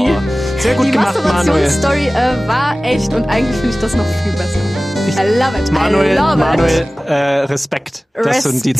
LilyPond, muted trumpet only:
\new Staff \with { instrumentName = "Muted trumpet" } { \time 4/4 \key c \minor \tempo 4 = 148 g'8 f'4 g'4 g'4 bes'8 | c''8 bes'2 r4. | aes'8 g'4 aes'4 aes'4 c''8 | b'8 b'2 r4. |
c''8 r2. r8 | }